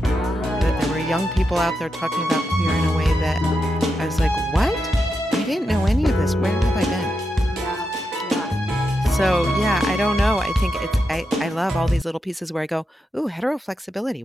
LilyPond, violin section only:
\new Staff \with { instrumentName = "Violin section" } { \time 4/4 \key cis \minor \tempo 4 = 80 r8 gis''8 a''4 b''8 cis'''4. | b''4 r8 gis''8 e''4. r8 | r8 gis''4. a''8. b''16 gis''4 | cis'''2.~ cis'''8 r8 | }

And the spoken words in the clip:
Ah, that yeah. there were young people out there talking about queer in a way that I was like, what? I didn't know any of this. Where have I been? Yeah. Yeah. So yeah, I don't know. I think it's I, I love all these little pieces where I go, ooh, heteroflexibility.